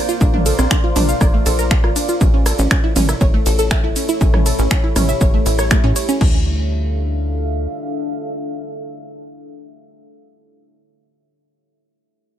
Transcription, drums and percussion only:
0.09 shaker medium
0.21 kick loud
0.21 ride medium
0.21 shaker medium
0.34 mid tom medium
0.46 open hi-hat loud
0.46 ride medium
0.46 shaker medium
0.59 cross-stick medium
0.59 shaker medium
0.71 finger snap loud
0.71 kick loud
0.71 shaker medium
0.96 mid tom medium
0.96 open hi-hat loud
0.96 ride medium
0.96 shaker medium
1.09 shaker medium
1.21 kick loud
1.21 cross-stick medium
1.21 ride medium
1.21 shaker medium
1.46 open hi-hat loud
1.46 ride medium
1.46 shaker medium
1.59 shaker medium
1.71 finger snap loud
1.71 kick loud
1.71 shaker medium
1.84 cross-stick medium
1.96 open hi-hat loud
1.96 ride medium
1.96 shaker medium
2.09 shaker medium
2.21 kick loud
2.21 ride medium
2.21 shaker medium
2.46 cross-stick medium
2.46 open hi-hat loud
2.46 ride medium
2.46 shaker medium
2.59 shaker medium
2.71 finger snap loud
2.71 kick loud
2.71 ride medium
2.71 shaker medium
2.96 mid tom medium
2.96 open hi-hat loud
2.96 ride medium
2.96 shaker medium
3.09 cross-stick medium
3.09 shaker medium
3.21 kick loud
3.21 ride medium
3.21 shaker medium
3.46 open hi-hat loud
3.46 ride medium
3.46 shaker medium
3.59 shaker medium
3.71 finger snap loud
3.71 kick loud
3.71 cross-stick soft
3.71 shaker medium
3.96 open hi-hat loud
3.96 ride medium
3.96 shaker medium
4.09 shaker medium
4.21 kick loud
4.21 ride medium
4.21 shaker medium
4.34 cross-stick soft
4.34 mid tom medium
4.46 open hi-hat loud
4.46 ride medium
4.46 shaker medium
4.59 shaker medium
4.71 finger snap loud
4.71 kick loud
4.71 shaker medium
4.96 cross-stick medium
4.96 mid tom loud
4.96 open hi-hat loud
4.96 ride medium
4.96 shaker medium
5.09 shaker medium
5.21 kick loud
5.21 ride medium
5.21 shaker medium
5.46 open hi-hat loud
5.46 ride medium
5.46 shaker medium
5.59 cross-stick medium
5.59 shaker medium
5.71 finger snap loud
5.71 kick loud
5.71 ride medium
5.71 shaker medium
5.96 open hi-hat loud
5.96 ride medium
5.96 shaker medium
6.09 shaker medium
6.21 kick loud
6.21 crash medium

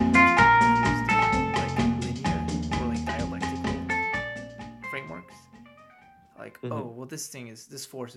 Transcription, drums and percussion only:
0.14 closed hi-hat soft
0.14 muted conga soft
0.14 maracas medium
0.28 closed hi-hat soft
0.37 kick medium
0.37 cross-stick medium
0.37 closed hi-hat soft
0.37 muted conga soft
0.37 low agogo medium
0.37 maracas medium
0.61 closed hi-hat soft
0.61 high conga medium
0.61 maracas medium
0.75 closed hi-hat soft
0.83 kick medium
0.83 cross-stick medium
0.83 closed hi-hat soft
0.83 high conga medium
0.83 low agogo medium
0.83 maracas medium
1.09 closed hi-hat soft
1.09 maracas medium
1.19 cross-stick medium
1.19 closed hi-hat soft
1.19 low agogo medium
1.19 maracas soft
1.32 kick medium
1.32 closed hi-hat soft
1.32 muted conga soft
1.32 maracas medium
1.54 cross-stick medium
1.54 closed hi-hat soft
1.54 muted conga soft
1.54 low agogo medium
1.54 maracas medium
1.68 closed hi-hat soft
1.77 kick medium
1.77 cross-stick medium
1.77 closed hi-hat medium
1.77 high conga medium
1.77 low agogo medium
1.77 maracas medium
2.01 closed hi-hat soft
2.01 muted conga soft
2.01 maracas loud
2.16 closed hi-hat soft
2.24 kick medium
2.24 cross-stick medium
2.24 closed hi-hat soft
2.24 muted conga soft
2.24 low conga medium
2.24 low agogo medium
2.24 maracas medium
2.48 closed hi-hat medium
2.48 high conga medium
2.48 low conga medium
2.48 maracas medium
2.63 closed hi-hat soft
2.71 kick medium
2.71 cross-stick medium
2.71 closed hi-hat medium
2.71 high conga medium
2.71 low agogo medium
2.71 maracas medium
2.96 closed hi-hat soft
2.96 maracas medium
3.07 cross-stick medium
3.07 closed hi-hat soft
3.07 low agogo medium
3.07 maracas soft
3.18 kick medium
3.18 closed hi-hat soft
3.18 muted conga soft
3.18 maracas medium
3.41 cross-stick medium
3.41 closed hi-hat soft
3.41 muted conga soft
3.41 low agogo medium
3.41 maracas medium
3.55 closed hi-hat soft
3.64 kick medium
3.64 cross-stick medium
3.64 closed hi-hat soft
3.64 high conga medium
3.64 low agogo medium
3.64 maracas medium
3.89 closed hi-hat soft
3.89 muted conga soft
3.89 maracas medium
4.03 closed hi-hat soft
4.13 kick medium
4.13 cross-stick medium
4.13 closed hi-hat soft
4.13 muted conga soft
4.13 low agogo medium
4.13 maracas medium
4.36 closed hi-hat soft
4.36 high conga medium
4.36 maracas medium
4.50 closed hi-hat soft
4.58 kick medium
4.58 cross-stick medium
4.58 closed hi-hat soft
4.58 high conga medium
4.58 low agogo medium
4.58 maracas medium
4.84 closed hi-hat soft
4.84 maracas medium
4.94 cross-stick medium
4.94 closed hi-hat soft
4.94 low agogo medium
4.94 maracas soft
5.06 kick medium
5.06 closed hi-hat soft
5.06 muted conga soft
5.06 maracas medium
5.30 cross-stick medium
5.30 closed hi-hat soft
5.30 low agogo medium
5.30 maracas medium
5.44 closed hi-hat soft
5.44 maracas soft
5.53 kick medium
5.53 cross-stick medium
5.53 closed hi-hat soft
5.53 high conga medium
5.53 low agogo medium
5.53 maracas medium
5.76 closed hi-hat soft
5.76 muted conga soft
5.76 maracas medium
5.91 closed hi-hat soft
5.98 kick medium
5.98 cross-stick medium
5.98 closed hi-hat soft
5.98 muted conga soft
5.98 low conga medium
5.98 low agogo medium
5.98 maracas medium
6.25 closed hi-hat soft
6.25 high conga medium
6.25 low conga medium
6.25 maracas medium
6.38 closed hi-hat soft
6.38 maracas soft
6.46 kick medium
6.46 cross-stick medium
6.46 closed hi-hat soft
6.46 high conga medium
6.46 low agogo medium
6.46 maracas medium
6.72 closed hi-hat soft
6.72 maracas medium
6.81 cross-stick medium
6.81 closed hi-hat soft
6.81 low agogo medium
6.81 maracas soft

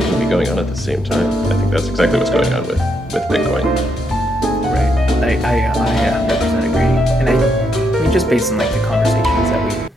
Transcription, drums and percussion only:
0.12 open hi-hat soft
0.45 closed hi-hat soft
0.78 open hi-hat soft
1.11 cross-stick medium
1.11 closed hi-hat medium
1.31 open hi-hat soft
1.44 open hi-hat soft
1.78 closed hi-hat medium
1.98 open hi-hat soft
2.10 open hi-hat soft
2.44 cross-stick medium
2.44 closed hi-hat soft
2.64 open hi-hat soft
2.77 open hi-hat soft
3.10 closed hi-hat soft
3.30 open hi-hat soft
3.43 open hi-hat soft
3.76 cross-stick medium
3.76 closed hi-hat soft
3.96 open hi-hat soft
4.09 open hi-hat soft
4.42 closed hi-hat soft
4.63 open hi-hat soft
4.76 open hi-hat soft
5.08 cross-stick medium
5.08 closed hi-hat medium
5.29 open hi-hat soft
5.41 open hi-hat soft
5.74 closed hi-hat soft
5.85 snare soft
5.94 snare soft
5.94 open hi-hat soft
6.07 open hi-hat soft
6.28 snare soft
6.41 cross-stick medium
6.41 closed hi-hat soft
6.61 open hi-hat soft
6.74 open hi-hat soft
7.06 closed hi-hat medium
7.27 open hi-hat soft
7.39 open hi-hat soft
7.73 cross-stick medium
7.73 closed hi-hat medium
7.93 open hi-hat soft
8.06 open hi-hat soft
8.38 closed hi-hat medium
8.58 snare soft
8.58 open hi-hat soft
8.71 open hi-hat soft
9.05 cross-stick medium
9.05 closed hi-hat medium
9.24 kick medium
9.24 ride medium
9.70 closed hi-hat medium

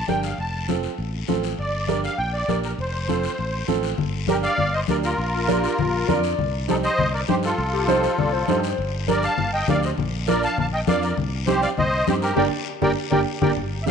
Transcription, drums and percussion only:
0.08 high conga medium
0.08 short guiro medium
0.23 short guiro medium
0.38 high conga soft
0.38 long guiro medium
0.68 high conga medium
0.68 short guiro medium
0.83 short guiro medium
0.98 high conga soft
0.98 long guiro medium
1.28 high conga medium
1.28 short guiro medium
1.43 short guiro medium
1.59 high conga soft
1.59 long guiro medium
1.88 high conga medium
1.88 short guiro medium
2.04 short guiro medium
2.19 high conga soft
2.19 long guiro medium
2.49 high conga medium
2.49 short guiro medium
2.64 short guiro medium
2.79 high conga soft
2.79 long guiro medium
3.09 high conga medium
3.09 short guiro medium
3.24 short guiro medium
3.38 high conga soft
3.38 long guiro medium
3.68 high conga medium
3.68 short guiro medium
3.83 short guiro medium
3.98 high conga soft
3.98 low conga medium
3.98 long guiro medium
4.28 high conga medium
4.28 short guiro medium
4.43 short guiro medium
4.58 high conga soft
4.58 low conga medium
4.58 long guiro medium
4.88 high conga medium
4.88 short guiro medium
5.03 short guiro medium
5.18 high conga soft
5.18 long guiro medium
5.49 high conga medium
5.49 short guiro medium
5.64 short guiro medium
5.79 high conga soft
5.79 low conga medium
5.79 long guiro medium
6.09 high conga medium
6.09 low conga medium
6.09 short guiro medium
6.23 short guiro medium
6.39 high conga soft
6.39 low conga medium
6.39 long guiro medium
6.68 high conga medium
6.68 short guiro medium
6.83 short guiro medium
6.98 high conga soft
6.98 low conga medium
6.98 long guiro medium
7.28 high conga medium
7.28 short guiro medium
7.43 short guiro medium
7.58 high conga soft
7.58 long guiro medium
7.88 high conga medium
7.88 short guiro medium
8.03 short guiro medium
8.18 high conga soft
8.18 low conga medium
8.18 long guiro medium
8.48 high conga medium
8.48 short guiro medium
8.63 short guiro medium
8.78 high conga soft
8.78 long guiro medium
9.08 high conga medium
9.08 short guiro medium
9.23 short guiro medium
9.38 high conga soft
9.38 low conga medium
9.38 long guiro medium
9.68 high conga medium
9.68 low conga medium
9.68 short guiro medium
9.83 short guiro medium
9.98 high conga soft
9.98 low conga medium
9.98 long guiro medium
10.27 high conga medium
10.27 short guiro medium
10.43 short guiro medium
10.58 high conga soft
10.58 low conga medium
10.58 long guiro medium
10.87 high conga medium
10.87 short guiro medium
11.02 short guiro medium
11.18 high conga soft
11.18 low conga medium
11.18 long guiro medium
11.47 high conga medium
11.47 short guiro medium
11.62 short guiro medium
11.77 high conga soft
11.77 low conga medium
11.77 long guiro medium
12.07 high conga medium
12.07 short guiro medium
12.22 short guiro medium
12.37 low conga loud
12.37 long guiro loud
12.82 low conga loud
12.82 long guiro medium
13.12 low conga medium
13.12 long guiro loud
13.42 low conga loud
13.42 long guiro medium
13.57 high conga soft
13.57 low conga medium
13.57 long guiro medium
13.87 high conga medium
13.87 short guiro medium

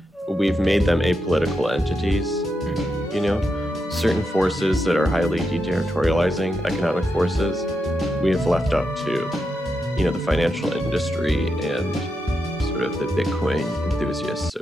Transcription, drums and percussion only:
0.48 floor tom medium
0.64 floor tom medium
0.80 kick medium
0.80 closed hi-hat medium
0.80 muted conga soft
1.13 closed hi-hat medium
1.13 muted conga soft
1.29 snare soft
1.29 closed hi-hat soft
1.45 snare loud
1.45 closed hi-hat medium
1.45 high conga medium
1.63 closed hi-hat soft
1.79 kick medium
1.79 closed hi-hat medium
1.95 closed hi-hat soft
2.11 kick medium
2.11 closed hi-hat medium
2.44 closed hi-hat medium
2.44 muted conga soft
2.61 closed hi-hat medium
2.76 snare loud
2.76 closed hi-hat medium
2.76 high conga medium
2.93 closed hi-hat soft
2.93 high conga medium
3.11 open hi-hat medium
3.27 closed hi-hat soft
3.42 kick medium
3.42 closed hi-hat medium
3.42 muted conga soft
3.75 closed hi-hat medium
3.75 muted conga medium
3.91 closed hi-hat soft
4.07 snare loud
4.07 closed hi-hat medium
4.07 high conga medium
4.41 closed hi-hat medium
4.58 snare soft
4.58 closed hi-hat soft
4.73 kick medium
4.73 closed hi-hat loud
4.73 muted conga soft
4.89 closed hi-hat soft
5.06 kick medium
5.06 closed hi-hat medium
5.06 muted conga medium
5.06 low conga medium
5.22 closed hi-hat medium
5.38 snare loud
5.38 closed hi-hat medium
5.38 high conga medium
5.54 high conga medium
5.71 open hi-hat medium
5.88 closed hi-hat soft
6.04 kick medium
6.04 closed hi-hat medium
6.04 muted conga soft
6.21 closed hi-hat soft
6.37 closed hi-hat medium
6.37 muted conga soft
6.53 closed hi-hat soft
6.69 snare loud
6.69 closed hi-hat medium
6.69 high conga medium
7.03 kick medium
7.03 closed hi-hat medium
7.20 closed hi-hat soft
7.35 kick medium
7.35 closed hi-hat medium
7.35 muted conga soft
7.68 closed hi-hat medium
7.68 muted conga medium
7.84 closed hi-hat medium
7.99 snare loud
7.99 closed hi-hat medium
7.99 high conga medium
8.17 high conga medium
8.33 open hi-hat medium
8.50 closed hi-hat soft
8.66 kick loud
8.66 closed hi-hat medium
8.66 muted conga soft
8.99 closed hi-hat medium
8.99 muted conga medium
9.15 closed hi-hat soft
9.32 snare loud
9.32 closed hi-hat medium
9.32 high conga medium
9.66 closed hi-hat medium
9.83 closed hi-hat soft
9.98 kick medium
9.98 closed hi-hat medium
10.14 closed hi-hat soft
10.31 kick medium
10.31 closed hi-hat medium
10.31 muted conga soft
10.31 low conga medium
10.47 closed hi-hat medium
10.63 snare loud
10.63 closed hi-hat medium
10.63 high conga medium
10.80 closed hi-hat soft
10.80 high conga medium
10.96 closed hi-hat medium
11.13 closed hi-hat soft
11.29 kick medium
11.29 closed hi-hat medium
11.29 muted conga soft
11.62 closed hi-hat medium
11.62 muted conga medium
11.78 closed hi-hat soft
11.94 snare loud
11.94 closed hi-hat medium
11.94 high conga medium
12.28 kick medium
12.28 closed hi-hat medium
12.45 closed hi-hat soft
12.60 kick medium
12.60 closed hi-hat medium
12.93 closed hi-hat medium
12.93 muted conga soft
13.08 closed hi-hat medium
13.24 snare loud
13.24 closed hi-hat medium
13.24 high conga medium
13.42 closed hi-hat soft
13.42 high conga medium
13.58 open hi-hat medium
13.74 closed hi-hat soft
13.91 kick medium
13.91 closed hi-hat medium
13.91 muted conga soft
14.24 closed hi-hat medium
14.24 muted conga medium
14.40 snare soft
14.40 closed hi-hat soft

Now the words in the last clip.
we've made them apolitical entities. Mhm. You know, certain forces that are highly deterritorializing economic forces, we have left up to, you know, the financial industry and sort of the Bitcoin enthusiasts, so